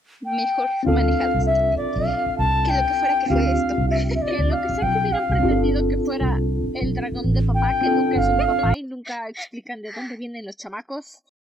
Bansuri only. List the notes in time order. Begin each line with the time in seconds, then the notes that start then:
0.25 G5
0.86 F5
1.46 E5
1.77 D5
2.07 F5
2.38 A5
2.69 G5
3.29 F5
3.91 E5
4.15 E5
4.22 D5
4.52 F5
4.82 G5
5.13 F5
7.54 G5
8.15 F5 F#5